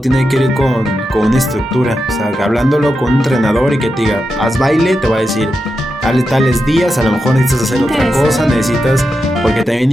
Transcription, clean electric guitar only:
0.12 A#4
0.37 A4
0.50 A#4
0.61 C5
0.86 A#4
0.99 D5
1.11 C5
1.35 G4
1.48 A4
1.59 A#4
1.84 C5
1.97 D5
2.09 A#4
2.34 C5
2.47 muted clean electric guitar stroke
2.59 C5
2.83 A#4
2.95 C5
3.07 A#4
3.32 A4
3.44 A#4
3.56 C5
3.80 A#4
3.93 G4
4.05 A#4
4.30 A4
4.43 A#4
4.55 D5
4.80 A#4
4.92 D5
5.04 C5
5.29 G4
5.41 A4
5.53 A#4
5.78 D5
5.91 D5
6.03 C5
6.27 C5
6.40 D#5
6.52 C5
6.77 A#4
6.89 C5
7.01 A#4
7.26 A4
7.38 A#4
7.50 C5
7.75 A#4
7.87 G4
8.00 A#4
8.25 A4
8.37 A#4
8.50 C5
8.75 A#4
8.86 D5
8.98 C5
9.23 D4
9.36 A4
9.48 A#4

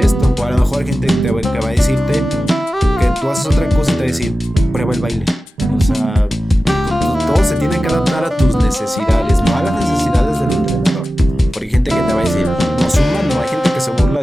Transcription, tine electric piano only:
Already playing: C3 G3 E4 F4
0.00 F3 G#3 B3 G4
1.05 F3 G#3 B3
1.09 G4
2.09 D3 B3 C4
2.13 E4
3.49 D3 B3 C4
3.53 E4
4.54 C#3 G3 A3 E4
5.58 C#3 G3 A3
5.62 B3
7.68 D3 E3 C4 E4
7.76 F3
8.38 D3 F3 C4 D4
9.42 D3 F3 C4 F4
10.46 D3 F3 C4 G4
11.86 D3 F3 C4 E4
13.97 D3 F3 C4 D4
14.07 E4

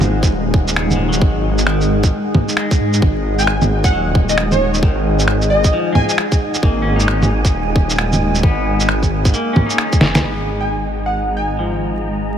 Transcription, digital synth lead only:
3.39 G#5
3.84 F#5
4.29 D#5
4.52 C#5
5.50 D#5
5.95 G#5
6.09 G#5
10.61 G#5
11.06 F#5
11.37 G#5

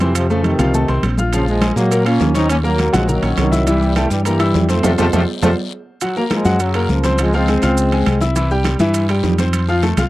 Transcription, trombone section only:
0.01 C3 E3
0.15 C3 F3
0.30 C#3 F3
0.44 C3 D#3
1.33 C#3 F3
1.48 F3 G#3
1.76 F#3 A#3
2.05 A#3 C#4
2.35 C4 D#4
2.50 A#3 C#4
2.65 F#3 A#3
2.94 F3 G#3
3.10 D#3 F#3
3.39 D#3 F#3
3.68 E3 G3
3.97 E3 A3
4.10 E3 G3
4.25 E3 G3
4.70 F3 A3
4.84 C3 F3 A3
4.99 C3 F3 A3
5.14 C3 F3 A3
5.42 C3 F3 A3
6.18 F#3 A#3
6.32 F3 G#3
6.62 C#3 F#3
6.91 C#3 F3
7.21 F3 G#3
7.34 G#3 C4

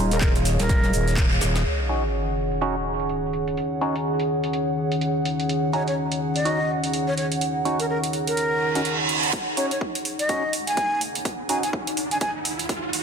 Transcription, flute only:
0.12 A#4
0.22 A#4
0.60 A#4
5.73 C#5
5.87 C#5
6.35 D#5
7.08 C#5
7.17 C#5
7.80 A#4
7.89 A#4
8.28 A#4
9.57 C#5
9.71 C#5
10.19 D#5
10.67 G#5
11.49 G#5
11.63 G#5
12.11 G#5
12.21 G#5

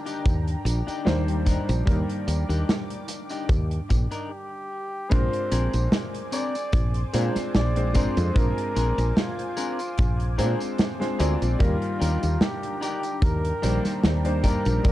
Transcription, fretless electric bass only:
0.26 D#2
0.65 A#1
0.88 muted fretless electric bass stroke
1.06 D#2
1.69 A#1
1.87 D#2
2.28 D#2
2.49 D#2
3.49 D#2
3.90 A#1
5.12 A#1
5.52 A#1
5.74 A#1
6.73 A#1
7.14 A#2
7.36 muted fretless electric bass stroke
7.55 A#1
8.17 F2
8.36 A#1
8.76 A#1
8.98 A#1
9.99 A#1
10.39 A#2
11.20 D2
11.42 A#1
11.60 D#2
12.01 D#2
12.23 D#2
13.22 D#2
13.64 A#1
13.85 muted fretless electric bass stroke
14.04 D#2
14.66 A#1
14.85 D#2

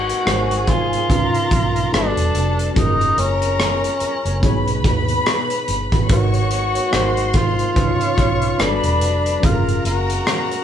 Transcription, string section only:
Already playing: F#4 F#5
0.27 G#4 G#5
1.09 A#4 A#5
1.93 A4 A5
2.76 A#4 A#5
4.44 B4 B5
6.10 C#5 C#6
6.93 C5 C6
7.77 C#5 C#6
8.60 B4 B5
9.43 A#4 A#5

